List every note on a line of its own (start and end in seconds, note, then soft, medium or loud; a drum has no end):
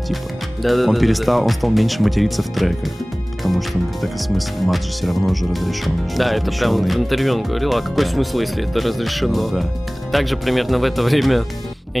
0.00 1.20 F3 medium
0.00 0.12 F3 medium
0.00 1.21 C4 medium
0.00 1.21 D#4 medium
0.00 0.71 C5 loud
0.00 2.01 F5 medium
0.00 1.21 G#5 medium
0.00 6.32 G#5 medium
0.00 2.02 D#6 medium
0.00 closed hi-hat soft
0.15 0.26 C3 loud
0.15 0.19 F3 medium
0.15 clap medium
0.15 open hi-hat loud
0.29 0.39 C3 loud
0.29 0.33 G3 loud
0.29 finger snap medium
0.29 closed hi-hat soft
0.42 0.54 C2 medium
0.42 0.53 D#3 medium
0.42 kick loud
0.42 clap loud
0.42 closed hi-hat medium
0.57 0.63 F3 medium
0.57 closed hi-hat soft
0.69 0.80 C3 medium
0.69 0.76 G#3 medium
0.69 1.50 G#4 loud
0.69 finger snap medium
0.69 open hi-hat loud
0.83 0.93 C3 medium
0.83 0.93 F3 medium
0.83 closed hi-hat soft
0.96 1.08 C2 medium
0.96 1.03 D#3 medium
0.96 kick loud
0.96 closed hi-hat medium
1.10 1.17 F2 medium
1.10 closed hi-hat soft
1.23 1.34 C3 medium
1.23 1.27 G#3 loud
1.23 finger snap medium
1.23 open hi-hat loud
1.37 1.47 C3 loud
1.37 1.47 F3 medium
1.37 1.41 G3 loud
1.37 1.47 G#3 medium
1.37 1.47 C4 medium
1.37 1.47 D#4 medium
1.37 1.47 G#4 loud
1.37 closed hi-hat soft
1.49 1.62 C2 loud
1.49 1.61 D#3 medium
1.49 2.01 F3 medium
1.49 2.01 C4 medium
1.49 2.01 D#4 medium
1.49 2.01 A#4 medium
1.49 kick loud
1.49 clap loud
1.49 closed hi-hat medium
1.64 1.71 F3 medium
1.64 snare medium
1.64 closed hi-hat soft
1.77 1.89 C3 loud
1.77 1.84 F4 loud
1.77 1.93 C5 medium
1.77 snare medium
1.77 open hi-hat loud
1.91 2.02 C3 medium
1.91 2.01 F3 medium
1.91 2.03 D#5 loud
1.91 snare medium
1.91 open hi-hat medium
2.03 2.26 A#1 loud
2.03 3.37 D#3 medium
2.03 3.36 F3 medium
2.03 3.36 A#3 medium
2.03 2.11 A#3 medium
2.03 3.37 C4 medium
2.03 3.37 G#4 medium
2.03 2.43 C5 loud
2.03 6.33 C6 medium
2.03 4.18 D#6 medium
2.03 kick loud
2.03 closed hi-hat medium
2.19 2.28 A#3 medium
2.19 closed hi-hat soft
2.19 low conga loud
2.30 2.43 A#2 loud
2.30 2.35 A#3 medium
2.30 open hi-hat loud
2.30 high conga medium
2.45 2.55 A#2 loud
2.45 2.49 C4 loud
2.45 2.58 A#4 loud
2.45 closed hi-hat soft
2.45 low conga loud
2.58 2.70 A#1 medium
2.58 2.69 G#3 medium
2.58 2.97 G#4 loud
2.58 kick loud
2.58 clap loud
2.58 closed hi-hat medium
2.72 2.79 A#3 medium
2.72 closed hi-hat soft
2.72 muted conga medium
2.84 2.97 A#2 medium
2.84 2.92 D4 medium
2.84 finger snap medium
2.84 open hi-hat loud
2.99 3.09 A#2 medium
2.99 3.09 A#3 medium
2.99 3.05 G4 medium
2.99 closed hi-hat soft
2.99 muted conga medium
2.99 high conga loud
3.12 3.24 A#1 medium
3.12 3.19 G#3 medium
3.12 3.90 F4 loud
3.12 kick loud
3.12 closed hi-hat medium
3.26 3.33 A#2 medium
3.26 closed hi-hat soft
3.38 3.51 A#2 medium
3.38 3.77 D#3 medium
3.38 3.77 F3 medium
3.38 3.77 A#3 medium
3.38 3.77 C4 medium
3.38 3.43 D4 loud
3.38 3.78 C5 medium
3.38 finger snap medium
3.38 open hi-hat loud
3.53 3.64 A#2 loud
3.53 3.57 C4 loud
3.53 closed hi-hat soft
3.66 3.94 A#1 medium
3.66 3.77 G#3 medium
3.66 kick loud
3.66 clap loud
3.66 closed hi-hat medium
3.80 4.17 D#3 medium
3.80 4.17 F3 medium
3.80 3.87 A#3 medium
3.80 4.17 A#3 medium
3.80 4.17 C4 medium
3.80 4.18 A#4 loud
3.80 closed hi-hat soft
3.80 high conga medium
3.93 4.05 A#2 loud
3.93 4.00 A#4 loud
3.93 4.08 C5 loud
3.93 open hi-hat loud
4.07 4.17 A#2 loud
4.07 4.17 A#3 medium
4.07 4.63 D#5 loud
4.07 closed hi-hat soft
4.19 4.42 G#1 loud
4.19 5.53 F3 medium
4.19 4.27 G#3 medium
4.19 5.53 C4 medium
4.19 5.53 D#4 medium
4.19 10.65 F5 medium
4.19 5.53 G#5 medium
4.19 kick loud
4.19 closed hi-hat medium
4.34 4.44 G#3 medium
4.34 closed hi-hat soft
4.34 low conga loud
4.47 4.59 G#2 loud
4.47 4.51 G#3 medium
4.47 clap medium
4.47 open hi-hat loud
4.47 high conga medium
4.61 4.72 G#2 loud
4.61 4.65 A#3 loud
4.61 5.02 C5 loud
4.61 closed hi-hat soft
4.61 low conga loud
4.74 4.86 G#1 medium
4.74 4.85 G3 medium
4.74 kick loud
4.74 clap loud
4.74 closed hi-hat medium
4.89 4.95 G#3 medium
4.89 closed hi-hat soft
5.01 5.13 G#2 medium
5.01 5.09 C4 medium
5.01 5.27 A#4 loud
5.01 open hi-hat loud
5.16 5.26 G#2 medium
5.16 5.25 G#3 medium
5.16 closed hi-hat soft
5.16 muted conga medium
5.16 high conga loud
5.28 5.40 G#1 medium
5.28 5.36 G3 medium
5.28 6.05 G#4 loud
5.28 kick loud
5.28 closed hi-hat medium
5.43 5.49 G#2 medium
5.43 closed hi-hat soft
5.43 muted conga medium
5.55 5.67 G#2 medium
5.55 5.94 F3 medium
5.55 5.60 C4 loud
5.55 5.94 C4 medium
5.55 5.94 D#4 medium
5.55 5.94 C5 loud
5.55 finger snap medium
5.55 open hi-hat loud
5.55 high conga loud
5.70 5.80 G#2 loud
5.70 5.74 A#3 loud
5.70 closed hi-hat soft
5.70 muted conga medium
5.82 6.11 G#1 medium
5.82 5.93 G3 medium
5.82 kick loud
5.82 clap loud
5.82 closed hi-hat medium
5.97 6.33 F3 medium
5.97 6.03 G#3 medium
5.97 6.34 C4 medium
5.97 6.34 D#4 medium
5.97 6.34 A#4 loud
5.97 closed hi-hat soft
6.09 6.21 G#2 loud
6.09 6.17 G#4 loud
6.09 6.25 F5 loud
6.09 open hi-hat loud
6.09 high conga medium
6.24 6.34 G#2 loud
6.24 6.33 G#3 medium
6.24 6.38 G#5 loud
6.24 open hi-hat medium
6.36 6.58 C#2 loud
6.36 7.69 F3 medium
6.36 7.69 G#3 medium
6.36 8.24 C4 medium
6.36 6.44 C#4 medium
6.36 7.70 G#4 medium
6.36 7.69 C5 medium
6.36 6.77 F5 loud
6.36 8.24 C6 medium
6.36 kick loud
6.36 closed hi-hat medium
6.51 6.60 C#4 medium
6.51 closed hi-hat soft
6.51 low conga loud
6.63 6.75 C#3 loud
6.63 6.68 C#4 medium
6.63 open hi-hat loud
6.63 high conga medium
6.78 6.88 C#3 loud
6.78 6.82 D#4 loud
6.78 6.83 D#5 loud
6.78 closed hi-hat soft
6.78 low conga medium
6.90 7.02 C#2 medium
6.90 7.01 C4 medium
6.90 7.20 C#5 loud
6.90 kick loud
6.90 clap loud
6.90 closed hi-hat medium
7.05 7.11 C#4 medium
7.05 closed hi-hat soft
7.05 muted conga medium
7.18 7.29 C#3 medium
7.18 7.25 F4 medium
7.18 7.34 F5 loud
7.18 finger snap medium
7.18 open hi-hat loud
7.32 7.42 C#3 medium
7.32 7.41 C#4 medium
7.32 7.46 G#5 loud
7.32 closed hi-hat soft
7.32 muted conga medium
7.32 high conga loud
7.44 7.56 C#2 medium
7.44 7.52 C4 medium
7.44 7.88 F5 loud
7.44 kick loud
7.44 closed hi-hat medium
7.59 7.65 C#3 medium
7.59 closed hi-hat soft
7.71 7.83 C#3 medium
7.71 8.09 F3 medium
7.71 8.10 G#3 medium
7.71 7.76 F4 loud
7.71 8.10 C5 loud
7.71 finger snap medium
7.71 open hi-hat loud
7.86 7.96 C#3 loud
7.86 7.90 D#4 loud
7.86 8.00 C#5 loud
7.86 closed hi-hat soft
7.98 8.27 C#2 medium
7.98 8.09 C4 medium
7.98 8.25 C5 loud
7.98 kick loud
7.98 clap loud
7.98 closed hi-hat medium
8.13 8.49 F3 medium
8.13 8.50 G#3 medium
8.13 8.50 C4 medium
8.13 8.19 C#4 medium
8.13 8.50 D#4 medium
8.13 8.50 A#4 loud
8.13 closed hi-hat soft
8.13 high conga medium
8.25 8.37 C3 medium
8.25 8.33 F4 loud
8.25 8.41 C5 loud
8.25 11.73 G#5 medium
8.25 10.66 D#6 medium
8.25 open hi-hat loud
8.39 8.50 C3 loud
8.39 8.50 F3 medium
8.39 8.53 D#5 loud
8.39 closed hi-hat soft
8.52 8.74 C2 loud
8.52 9.85 F3 medium
8.52 8.60 F3 medium
8.52 9.85 C4 medium
8.52 9.86 D#4 medium
8.52 9.08 C5 loud
8.52 9.86 G#5 medium
8.52 kick loud
8.52 closed hi-hat medium
8.67 8.77 F3 medium
8.67 closed hi-hat soft
8.67 low conga loud
8.79 8.91 C3 loud
8.79 8.84 F3 medium
8.79 clap medium
8.79 open hi-hat loud
8.79 high conga medium
8.94 9.04 C3 loud
8.94 8.98 G3 loud
8.94 closed hi-hat soft
8.94 low conga medium
9.06 9.18 C2 medium
9.06 9.18 D#3 medium
9.06 9.35 D5 loud
9.06 kick loud
9.06 clap loud
9.06 closed hi-hat medium
9.21 9.27 F3 medium
9.21 closed hi-hat soft
9.33 9.45 C3 medium
9.33 9.41 G#3 medium
9.33 10.41 C5 loud
9.33 open hi-hat loud
9.48 9.58 C3 medium
9.48 9.57 F3 medium
9.48 closed hi-hat soft
9.48 muted conga medium
9.48 high conga medium
9.60 9.72 C2 medium
9.60 9.68 D#3 medium
9.60 kick loud
9.60 closed hi-hat medium
9.75 9.82 F2 medium
9.75 closed hi-hat soft
9.75 muted conga medium
9.87 9.99 C3 medium
9.87 10.26 F3 medium
9.87 9.92 G#3 loud
9.87 10.26 G#3 medium
9.87 10.26 C4 medium
9.87 10.26 D#4 medium
9.87 10.26 C5 medium
9.87 finger snap medium
9.87 open hi-hat loud
9.87 high conga medium
10.02 10.12 C3 loud
10.02 10.06 G3 loud
10.02 closed hi-hat soft
10.02 muted conga medium
10.14 10.26 C2 loud
10.14 10.26 D#3 medium
10.14 kick loud
10.14 clap loud
10.14 closed hi-hat medium
10.29 10.66 F3 medium
10.29 10.36 F3 medium
10.29 10.66 C4 medium
10.29 10.66 D#4 medium
10.29 10.66 A#4 loud
10.29 closed hi-hat soft
10.41 10.53 C3 loud
10.41 10.49 F4 loud
10.41 10.55 C5 medium
10.41 open hi-hat loud
10.41 high conga medium
10.56 10.66 C3 medium
10.56 10.66 F3 medium
10.56 10.69 D#5 medium
10.56 open hi-hat medium
10.68 10.91 A#1 loud
10.68 11.73 D#3 medium
10.68 11.73 F3 medium
10.68 11.73 A#3 medium
10.68 10.76 A#3 medium
10.68 11.73 C4 medium
10.68 11.73 G#4 medium
10.68 11.09 C5 loud
10.68 11.73 C6 medium
10.68 11.73 D#6 medium
10.68 kick loud
10.68 closed hi-hat medium
10.68 ride medium
10.83 10.93 A#3 medium
10.83 closed hi-hat soft
10.83 low conga medium
10.96 11.07 A#2 loud
10.96 11.00 A#3 medium
10.96 open hi-hat loud
10.96 high conga medium
11.10 11.21 A#2 loud
11.10 11.14 C4 loud
11.10 11.22 A#4 loud
11.10 closed hi-hat soft
11.10 low conga medium
11.23 11.35 A#1 medium
11.23 11.34 G#3 medium
11.23 11.66 G#4 loud
11.23 kick loud
11.23 clap loud
11.23 closed hi-hat medium
11.23 ride medium
11.37 11.44 A#3 medium
11.37 closed hi-hat soft
11.37 muted conga medium
11.50 11.62 A#2 medium
11.50 11.58 D4 medium
11.50 finger snap medium
11.50 open hi-hat loud
11.64 11.73 A#2 medium
11.64 11.73 A#3 medium
11.64 11.73 G4 medium
11.64 closed hi-hat soft
11.64 muted conga medium
11.64 high conga medium